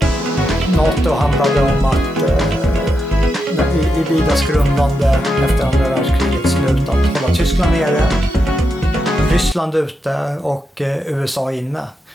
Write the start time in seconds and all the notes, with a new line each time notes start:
0.02 E1 E3 G#3 B3 C#4 E4 G#4 E5 B5, kick, closed hi-hat, crash, downlifter
0.14 closed hi-hat
0.26 B3, closed hi-hat
0.37 G#1 F#3 F#4, muted clean electric guitar stroke, closed hi-hat
0.49 E1 E3 E4, snare, clap, closed hi-hat
0.61 E4, closed hi-hat
0.73 F#1 E3 G#3 B3 E4 F#4, muted clean electric guitar stroke, kick, closed hi-hat
0.85 F#3 C#4 F#4, closed hi-hat
0.97 B3, kick, closed hi-hat
1.09 closed hi-hat
1.21 G#1 F#3 F#4, muted clean electric guitar stroke, kick, closed hi-hat
1.33 E3 G#3 B3 E4 G#4, closed hi-hat
1.44 G#3 G#4, muted clean electric guitar stroke, snare, clap, closed hi-hat
1.56 F#1 C#4, closed hi-hat
1.68 E1 B3, closed hi-hat
1.80 F#1, closed hi-hat
1.92 E1 E3 G#3 B3 C#4 E4 F#4 G#4, kick, closed hi-hat
2.04 closed hi-hat
2.16 E3 G#3 B3 E4 G#4, closed hi-hat
2.28 F#1 F#3 F#4, muted clean electric guitar stroke, kick, closed hi-hat
2.39 G#1 G#3 G#4, snare, clap, closed hi-hat
2.52 E4, closed hi-hat
2.63 F#1 E3 G#3 B3 E4 G#4, muted clean electric guitar stroke, kick, closed hi-hat
2.76 E3 C#4 E4, closed hi-hat
2.87 B3, kick, closed hi-hat
2.99 closed hi-hat
3.11 G#1 E3 E4, muted clean electric guitar stroke, closed hi-hat
3.23 B3, closed hi-hat
3.34 muted clean electric guitar stroke, snare, clap, closed hi-hat
3.47 C#4, closed hi-hat
3.59 C#2 C#3 F3 G#3 B3 C#4 F4 G#4 F5 C#6, closed hi-hat
3.71 closed hi-hat
3.82 F3 C#4 F4, kick, closed hi-hat
3.95 closed hi-hat
4.06 B3, closed hi-hat
4.18 B1 G#3 G#4, muted clean electric guitar stroke, closed hi-hat
4.30 C#2 C#4 C#5, snare, clap, closed hi-hat
4.42 F4, closed hi-hat
4.54 G#1 C#3 F3 G#3 C#4 F4, muted clean electric guitar stroke, kick, closed hi-hat
4.66 F3 C#4 F4, closed hi-hat
4.77 B3, kick, closed hi-hat
4.90 closed hi-hat
5.01 B1 F3 F4, muted clean electric guitar stroke, kick, closed hi-hat
5.13 C#3 F3 G#3 B3 C#4 F4, closed hi-hat
5.25 G#3 G#4, muted clean electric guitar stroke, snare, clap, closed hi-hat
5.37 C#2 C#4, closed hi-hat
5.49 A1 B3, closed hi-hat
5.61 B1, closed hi-hat
5.73 C#2 C#3 F3 G#3 C#4 F4 G#4, kick, closed hi-hat
5.85 closed hi-hat
5.96 C#3 F3 G#3 B3 C#4 F4, closed hi-hat
6.08 B1 F3 F4, muted clean electric guitar stroke, kick, closed hi-hat
6.20 C#2 G#3 G#4, snare, clap, closed hi-hat
6.32 F4, closed hi-hat
6.44 F2 C#3 F3 G#3 C#4 F4, muted clean electric guitar stroke, closed hi-hat
6.56 C#4 C#5, closed hi-hat
6.68 C#3 B3, kick, closed hi-hat
6.80 closed hi-hat
6.92 C#2 G#3 G#4, muted clean electric guitar stroke, closed hi-hat
7.04 G#3, closed hi-hat
7.15 muted clean electric guitar stroke, snare, clap, closed hi-hat
7.28 F2 B3, closed hi-hat
7.39 F#1 C#4, closed hi-hat
7.51 F1, closed hi-hat
7.63 F#1 C#3 E3 F#3 A3 C#4 E4 F#4 F#5, kick, closed hi-hat
7.75 closed hi-hat
7.87 B3, closed hi-hat
7.99 A1 F#3 F#4, muted clean electric guitar stroke, closed hi-hat
8.11 F#1 E3 E4, snare, clap, closed hi-hat
8.23 E4, closed hi-hat
8.34 G#1 C#3 F#3 A3 C#4 F#4, muted clean electric guitar stroke, kick, closed hi-hat
8.47 F#3 C#4 F#4, closed hi-hat
8.59 B3, kick, closed hi-hat
8.71 closed hi-hat
8.82 A1 F#3 F#4, muted clean electric guitar stroke, kick, closed hi-hat
8.94 C#3 F#3 A3 B3 C#4 F#4, closed hi-hat
9.06 G#3 G#4, muted clean electric guitar stroke, snare, clap, closed hi-hat
9.18 G#1 C#4, closed hi-hat
9.30 F#1 B3, closed hi-hat
9.42 E1, closed hi-hat